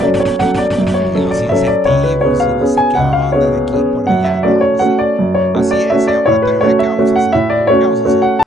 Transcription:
0.00 F#3 C#4 A4 D5
0.20 C#5
0.39 F#3 C#4 A4 F#5
0.58 D5
0.78 F#2
0.94 C#5
1.15 F#3 C#4 A4
1.31 D5
1.49 F#3 C#4 A4 E5
1.67 D5
1.85 C#2 C#5
2.04 B4
2.21 B3 C#4 G#4 C#5
2.40 F5
2.61 B3 C#4 G#4
2.77 G#5
2.95 C#2 F#5
3.13 F5
3.32 B3 C#4 G#4 C#5
3.73 B3 C#4 G#4
4.07 F#2 F#5
4.24 E5
4.43 A3 C#4 F#4 D5
4.61 C#5
4.79 A3 C#4 F#4 F#5
4.99 D5
5.19 F#2
5.35 C#5
5.54 A3 C#4 F#4
5.71 D5
5.90 A3 C#4 F#4 E5
6.07 D5
6.26 A2 C#5
6.42 B4
6.61 A3 C#4 F#4 C#5
6.79 E5
6.99 A3 C#4 F#4
7.16 F#5
7.33 A2 E5
7.50 D5
7.67 A3 C#4 F#4 C#5
8.05 A3 C#4 F#4
8.22 F#5
8.39 A5

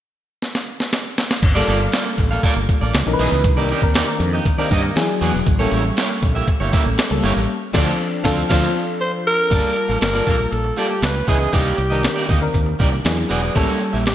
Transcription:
0.42 snare
0.55 snare
0.80 snare
0.93 snare
1.18 snare
1.31 snare
1.42 G1, muted clean electric guitar stroke, kick, crash
1.55 G3 A#3 F4 A4 D5
1.67 G1 A#3 F4 A4 D5, closed hi-hat
1.80 muted clean electric guitar stroke
1.92 A#3 F4 A4 D5, snare, closed hi-hat
2.06 muted clean electric guitar stroke
2.18 A1, muted clean electric guitar stroke, kick, closed hi-hat
2.31 A#3 F4 A4 F5
2.43 A#3 F4 A4 D5, kick, closed hi-hat
2.56 G1, muted clean electric guitar stroke
2.69 muted clean electric guitar stroke, kick, closed hi-hat
2.81 A1 A#3 F4 A4 D5
2.94 C#2, snare, closed hi-hat
3.06 B1 E3 C#4 D#4 A#4, muted clean electric guitar stroke
3.13 B4
3.19 B1 B3 E4 G#4 D#5, closed hi-hat
3.32 C#2, muted clean electric guitar stroke, snare
3.44 C2, muted clean electric guitar stroke, kick, closed hi-hat
3.56 D#3 A#3 C4 D4 D#4 G4 A#4 D5
3.69 A#3 D#4 G4 D5, closed hi-hat
3.82 D#2 D#3 C4 D4 A#4, muted clean electric guitar stroke, kick
3.94 A#3 D#4 G4 D5, snare, closed hi-hat
4.07 D#3 C4 D4 A#4, muted clean electric guitar stroke
4.20 F2, muted clean electric guitar stroke, closed hi-hat
4.33 A#3 D#4 G4 D#5
4.45 muted clean electric guitar stroke, kick, closed hi-hat
4.58 D#3 A#3 C4 D4 D#4 G4 A#4 D5
4.71 G2 A#3 D#4 G4 D#5, kick, closed hi-hat
4.84 muted clean electric guitar stroke
4.96 E3 F#3 D4 E4 G#4, snare, closed hi-hat
5.09 muted clean electric guitar stroke
5.21 E2 B3 F#4 G#4 D5, closed hi-hat
5.34 E1, muted clean electric guitar stroke, snare
5.46 A1, muted clean electric guitar stroke, kick, closed hi-hat
5.58 G3 A#3 C#4 E4 G4 A4 C#5
5.71 A1 A#3 E4 G4 C#5, closed hi-hat
5.85 muted clean electric guitar stroke
5.97 A#3 E4 G4 C#5, snare, closed hi-hat
6.10 muted clean electric guitar stroke
6.23 A#1, muted clean electric guitar stroke, kick, closed hi-hat
6.35 A#3 E4 G4 E5
6.48 muted clean electric guitar stroke, kick, closed hi-hat
6.60 G1 A#3 E4 G4 C#5
6.73 A#3 E4 G4 E5, kick, closed hi-hat
6.85 A1, muted clean electric guitar stroke
6.98 muted clean electric guitar stroke, snare, closed hi-hat
7.10 C#2 G3 A#3 C#4 A4, muted clean electric guitar stroke
7.23 G1 A#3 E4 G4 C#5, closed hi-hat
7.35 A1, muted clean electric guitar stroke, snare
7.73 D2 F3 C4 D4 F4 A4 D5, kick, snare, crash
8.24 D2 F3 C4 D4 F4 A4 F5, kick, snare
8.49 D2 F3 C4 D4 F4 A4 F5, kick, snare, crash
9.01 C5
9.27 A#4
9.50 G1 G3 A#3 F4 A4 D5 A5, kick, closed hi-hat
9.76 muted clean electric guitar stroke, closed hi-hat
9.88 A1 A#3 F4 A4 F5, snare
10.01 G1 A#4, muted clean electric guitar stroke, snare, closed hi-hat
10.14 G3 A#3 F4 A4 D5 A5, snare
10.27 A#1 A#3 F4 A4 F5, kick, closed hi-hat
10.39 muted clean electric guitar stroke
10.52 A#1 A4, closed hi-hat
10.64 muted clean electric guitar stroke
10.77 G3 A#3 F4 G4 A4 D5, closed hi-hat
10.89 muted clean electric guitar stroke
11.02 C#2 B4, muted clean electric guitar stroke, snare, closed hi-hat
11.15 muted clean electric guitar stroke
11.27 C#2 E3 B3 C#4 D#4 E4 G#4 B4 D#5, kick, closed hi-hat
11.40 B3 E4 G#4 D#5
11.52 C2 A#3 D#4 G4 D5, kick, closed hi-hat
11.78 C2, muted clean electric guitar stroke, closed hi-hat
11.90 D#3 A#3 C4 D4 D#4 G4 A#4 D#5, snare
12.03 muted clean electric guitar stroke, snare, closed hi-hat
12.16 A#3 D#4 G4 D5, snare
12.28 D2 A#3 D#4 G4 D#5, kick, closed hi-hat
12.41 D#3 C4 D4 A#4, muted clean electric guitar stroke
12.54 D#2, muted clean electric guitar stroke, kick, closed hi-hat
12.66 muted clean electric guitar stroke
12.79 C2 A#3 D#4 G4 D5, kick, closed hi-hat
12.92 muted clean electric guitar stroke
13.04 E2 F#3 D4 E4 G#4, muted clean electric guitar stroke, snare, closed hi-hat
13.17 muted clean electric guitar stroke
13.29 E1 B3 F#4 G#4 D5, closed hi-hat
13.43 B3 F#4 G#4 D5
13.55 A1 G3 A#3 C#4 E4 G4 A4 C#5, kick, closed hi-hat
13.81 muted clean electric guitar stroke, closed hi-hat
13.93 A#1 A#3 E4 G4 E5, snare
14.06 A1 G4, muted clean electric guitar stroke, snare, closed hi-hat

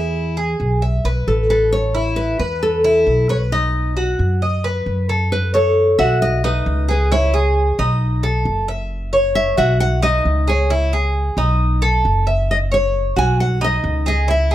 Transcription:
Already playing: E2 E4 G#4
0.37 G#4
0.60 B1
0.82 E5
1.05 B1 B4
1.27 A1 A4
1.50 A4 B4
1.73 C#5
1.95 E4
2.16 B4
2.40 E2 B4
2.63 A4
2.84 E4
3.07 B1
3.29 B4 C#5
3.52 D#4 D#5
3.97 F#4
4.19 F#2
4.42 D#5
4.64 B4
4.86 F#2
5.09 A4
5.32 B4
5.54 A4 C#5
5.99 B1 F#4 E5
6.22 D#5
6.44 D#4 B4
6.66 C#2
6.88 G#4 B4
7.12 E4 C#5
7.34 G#4
7.79 B1 D#4
8.23 A4
8.45 F#1
8.68 E5
9.13 C#5
9.35 E5
9.57 B1 F#4 E5
9.80 F#5
10.02 D#4 D#5
10.25 C#2
10.48 G#4 C#5
10.70 E4
10.93 G#4
11.37 B1 D#4
11.82 A4
12.05 F#1
12.27 E5
12.51 D#5
12.72 C#5
13.16 B1 F#4 G#5
13.40 F#5
13.61 D#4 D#5
13.84 C#2
14.06 G#4 D#5
14.28 E4 E5
14.51 G#4

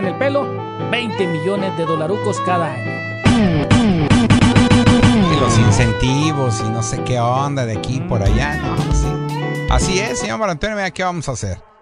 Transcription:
0.02 A2 E3 G3 B3 C#4 E4 G4
0.07 G4
0.16 muted clean electric guitar stroke
0.28 muted clean electric guitar stroke
0.42 E3 B3 C#4 G4
0.58 A4
0.68 muted clean electric guitar stroke
0.80 E3 B3 C#4 G4
0.93 muted clean electric guitar stroke
1.06 B4, muted clean electric guitar stroke
1.19 E3 B3 C#4 G4
1.31 muted clean electric guitar stroke
1.57 E3 B3 C#4 G4 A4
1.71 muted clean electric guitar stroke
1.83 C#5, muted clean electric guitar stroke
1.96 B3 C#4 G4
2.08 A2 G3 B3 C#4 E4
2.12 B4
2.22 muted clean electric guitar stroke
2.34 C#5, muted clean electric guitar stroke
2.47 E3 B3 C#4 G4
2.63 E5
2.73 muted clean electric guitar stroke
2.85 E3 B3 C#4 G4
2.99 muted clean electric guitar stroke
3.11 muted clean electric guitar stroke
3.24 E3 B3 C#4 G4
3.37 muted clean electric guitar stroke
3.47 D5
3.62 E3 B3 C#4 G4
3.76 muted clean electric guitar stroke
3.88 muted clean electric guitar stroke
4.01 B3 C#4 G4
4.13 A2 G3 B3 C#4 E4
4.27 muted clean electric guitar stroke
4.40 muted clean electric guitar stroke
4.44 B4
4.53 E3 B3 C#4 G4
4.79 muted clean electric guitar stroke
4.91 E3 B3 C#4 G4
5.05 muted clean electric guitar stroke
5.18 C#5, muted clean electric guitar stroke
5.31 E3 B3 C#4 G4
5.43 muted clean electric guitar stroke
5.68 E3 B3 C#4 G4 B4
5.82 muted clean electric guitar stroke
5.95 muted clean electric guitar stroke
6.08 B3 C#4 G4
6.20 A2 G3 B3 C#4 E4 G4
6.34 muted clean electric guitar stroke
6.46 muted clean electric guitar stroke
6.60 E3 B3 C#4 G4
6.85 muted clean electric guitar stroke
6.97 E3 B3 C#4 G4
7.11 muted clean electric guitar stroke
7.23 muted clean electric guitar stroke
7.36 E3 B3 C#4 G4
7.49 muted clean electric guitar stroke
7.74 E3 B3 C#4 G4
7.88 muted clean electric guitar stroke
8.00 A2 G3 B3 C#4 E4, muted clean electric guitar stroke
8.14 B3 C#4 G4
8.25 D2 E3 F#3 A3 C4 E4 F#4, kick, closed hi-hat
8.40 muted clean electric guitar stroke
8.52 muted clean electric guitar stroke, closed hi-hat
8.65 A1 E3 A3 C4 F#4
8.77 D3 A4, snare, closed hi-hat
8.91 muted clean electric guitar stroke, kick
9.03 E3 A3 C4 F#4, closed hi-hat
9.17 muted clean electric guitar stroke
9.29 B4, muted clean electric guitar stroke, closed hi-hat
9.42 E3 A3 C4 F#4
9.55 muted clean electric guitar stroke, closed hi-hat
9.68 C2, kick
9.80 C3 E3 A3 C4 F#4 A4, snare, closed hi-hat
9.94 muted clean electric guitar stroke
10.06 B4, muted clean electric guitar stroke, closed hi-hat
10.20 A3 C4 F#4, snare

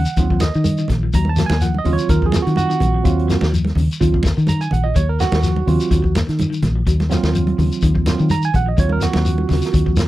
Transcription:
Already playing: F#5
0.05 closed hi-hat, shekere
0.17 D#2 D#3 F#3 C4 F4, kick, closed hi-hat, high conga, shekere
0.30 F3, kick
0.40 D#5, snare, closed hi-hat, high conga, shekere
0.54 D#3, shekere
0.64 closed hi-hat, high conga, shekere
0.78 D#3, shekere
0.88 A#1, kick, snare, closed hi-hat, low conga, shekere
1.03 F3
1.13 D#2 F#3 A#5, kick, closed hi-hat, high conga, shekere
1.25 high conga
1.29 A5
1.36 F#3, snare, closed hi-hat, low conga, shekere
1.46 D#2 G#5, closed hi-hat, high conga, shekere
1.51 snare
1.61 F3 F#5, snare, closed hi-hat, high conga, shekere
1.74 high conga
1.79 D#5
1.84 D#2 C#3 F#3 C4 F4, open hi-hat, low conga, shekere
1.93 C#5
1.98 closed hi-hat, shekere
2.09 D#2 D#3 A#4, kick, closed hi-hat, shekere
2.22 F3, kick
2.26 G#4
2.32 snare, closed hi-hat, high conga, shekere
2.42 F#4
2.47 D#3, closed hi-hat, shekere
2.56 F#4, closed hi-hat, high conga, shekere
2.70 D#3, closed hi-hat, shekere
2.80 A#1, kick, closed hi-hat, high conga, low conga, shekere
2.94 F3
3.03 D#2 F#3 C4 F4, kick, closed hi-hat, high conga, shekere
3.19 closed hi-hat
3.28 F#3, snare, closed hi-hat, shekere
3.41 D#2, snare, high conga, shekere
3.52 F3, closed hi-hat, high conga, shekere
3.65 snare, closed hi-hat, high conga
3.75 D#2 C#3, open hi-hat, low conga, shekere
3.91 closed hi-hat, shekere
4.00 D#2 D#3 F#3 C4 F4, kick, closed hi-hat, high conga, shekere
4.14 F3, kick
4.23 kick, snare, closed hi-hat, high conga, shekere
4.37 D#3, shekere
4.47 A#5, closed hi-hat, high conga, shekere
4.61 G#5, muted clean electric guitar stroke, shekere
4.71 A#1 F#5, closed hi-hat, low conga, shekere
4.84 F3 D#5
4.94 D#2 F#3 C#5, kick, closed hi-hat, high conga, shekere
5.09 A#4
5.20 F#3 F#4, snare, closed hi-hat, shekere
5.32 D#2, snare, closed hi-hat, high conga, shekere
5.43 F3, snare, closed hi-hat, high conga, shekere
5.56 high conga
5.66 D#2 C#3 F#3 C4 F4, open hi-hat, low conga, shekere
5.80 closed hi-hat, shekere
5.91 D#2 D#3, kick, closed hi-hat, high conga, shekere
6.02 F3, kick
6.15 snare, closed hi-hat, high conga, shekere
6.27 D#3, snare, closed hi-hat, shekere
6.38 closed hi-hat, high conga, low conga, shekere
6.50 D#3, closed hi-hat, shekere
6.63 A#1, kick, snare, closed hi-hat, high conga, low conga, shekere
6.76 F3
6.87 D#2 F#3, kick, closed hi-hat, high conga, shekere
7.00 snare, closed hi-hat, high conga
7.10 F#3 C4 F4, snare, closed hi-hat, shekere
7.23 D#2, snare, high conga, shekere
7.34 F3, closed hi-hat, high conga, shekere
7.47 closed hi-hat, high conga
7.58 D#2 C#3, open hi-hat, low conga, shekere
7.72 closed hi-hat, shekere
7.81 D#2 D#3, kick, closed hi-hat, high conga, shekere
7.95 F3, kick
8.06 F#3 C4 F4, snare, closed hi-hat, high conga, shekere
8.18 D#3, shekere
8.30 A#5, closed hi-hat, high conga, low conga, shekere
8.43 G#5, shekere
8.54 A#1 F#5, kick, closed hi-hat, low conga, shekere
8.66 F3 D#5
8.77 D#2 F#3 C4 F4 C#5, kick, closed hi-hat, high conga, shekere
8.89 A#4, high conga
9.00 F#3 F#4, snare, closed hi-hat, shekere
9.13 D#2, snare, closed hi-hat, high conga, shekere
9.25 F3, closed hi-hat, high conga, shekere
9.38 high conga
9.49 D#2 C#3, snare, open hi-hat, low conga, shekere
9.62 snare, closed hi-hat, shekere
9.73 D#2 D#3, kick, closed hi-hat, high conga, shekere
9.86 F3, kick
9.96 snare, closed hi-hat, high conga, shekere

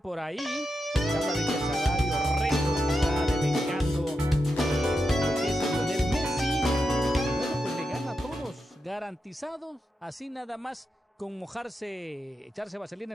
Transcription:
0.39 C#5
0.46 D5
0.95 A1 D4 E4 G4 A4 B4 E5, muted clean electric guitar stroke, kick, closed hi-hat
1.08 G3 B3 D4 A4, closed hi-hat
1.21 G3 B3 D4 A4, closed hi-hat
1.28 F5
1.35 A1 F#5, muted clean electric guitar stroke, closed hi-hat
1.48 muted clean electric guitar stroke, snare, clap
1.60 B1 G3 B3 D4 A4, closed hi-hat
1.73 G5, muted clean electric guitar stroke, open hi-hat
1.86 A1, muted clean electric guitar stroke, kick, closed hi-hat
1.99 B1, muted clean electric guitar stroke, kick, closed hi-hat
2.11 G3 B3 D4 A4, closed hi-hat
2.24 C#2, muted clean electric guitar stroke, closed hi-hat
2.37 muted clean electric guitar stroke, closed hi-hat
2.50 D2 D4 E4 G4 A4 B4 A5, muted clean electric guitar stroke, snare, clap
2.65 G3 B3 D4 A4, closed hi-hat
2.75 C#2 G3 B3 D4 E4 G4 A4 B4, closed hi-hat
2.79 A4
2.89 F#5, muted clean electric guitar stroke, snare, closed hi-hat
3.01 D2 D4 E4 F4 A4 B4, muted clean electric guitar stroke, kick, closed hi-hat
3.08 F#4
3.16 F#3 B3 E4 A4, closed hi-hat
3.28 F#3 B3 E4 A4, kick, closed hi-hat
3.41 D3, muted clean electric guitar stroke, closed hi-hat
3.54 muted clean electric guitar stroke, snare, clap
3.67 F#3 B3 E4 A4, closed hi-hat
3.80 D2, muted clean electric guitar stroke, kick, open hi-hat
3.94 muted clean electric guitar stroke, closed hi-hat
4.07 muted clean electric guitar stroke, closed hi-hat
4.18 D2 F#3 B3 E4 A4, closed hi-hat
4.32 D3, muted clean electric guitar stroke, kick, closed hi-hat
4.45 muted clean electric guitar stroke, snare, closed hi-hat
4.57 D2 C4 E4 F#4 A4 B4 D5, muted clean electric guitar stroke, snare, clap
4.70 D2 C4 E4 F#4 B4, closed hi-hat
4.83 F1 C4 E4 F#4 A4 B4, closed hi-hat
4.96 F#1, muted clean electric guitar stroke, closed hi-hat
5.08 G1 B3 D4 F#4 A4 C#5 E5, muted clean electric guitar stroke, kick, closed hi-hat
5.22 A3 C#4 F#4 B4, closed hi-hat
5.35 A3 C#4 F#4 B4 F#5, closed hi-hat
5.47 G1, muted clean electric guitar stroke, closed hi-hat
5.60 muted clean electric guitar stroke, snare, clap
5.73 A1 A3 C#4 F#4 B4, closed hi-hat
5.86 muted clean electric guitar stroke, open hi-hat
5.98 G1, muted clean electric guitar stroke, kick, closed hi-hat
6.11 A1 A5, muted clean electric guitar stroke, kick, closed hi-hat
6.24 A3 C#4 F#4 B4, closed hi-hat
6.37 B1 G5, muted clean electric guitar stroke, closed hi-hat
6.49 muted clean electric guitar stroke, closed hi-hat
6.63 C#2 B3 D4 F#4 A4 C#5 B5, muted clean electric guitar stroke, snare, clap
6.74 A3 C#4 F#4 B4, closed hi-hat
6.88 B1 A3 B3 C#4 D4 F#4 A4 C#5, closed hi-hat
6.95 D4
7.00 muted clean electric guitar stroke, snare, closed hi-hat
7.13 B1, muted clean electric guitar stroke, kick, snare
7.17 A5
7.26 A3 D4 F#4 C#5
7.40 A3 D4 F#4 C#5, snare
7.53 B2, muted clean electric guitar stroke
7.66 muted clean electric guitar stroke, snare, clap
7.79 A3 D4 F#4 C#5
7.92 B2, muted clean electric guitar stroke, snare
8.04 muted clean electric guitar stroke
8.18 muted clean electric guitar stroke, kick, snare
8.31 B1 A3 D4 F#4 C#5, snare
8.44 B2, muted clean electric guitar stroke, snare
8.58 muted clean electric guitar stroke, snare
8.69 B3 D4 F#4 A4 C#5, muted clean electric guitar stroke, snare, clap
8.84 B2 A3 D4 F#4 C#5, snare
8.96 A3 B3 D4 F#4 A4 B4 C#5, snare
9.09 A#1, muted clean electric guitar stroke, snare

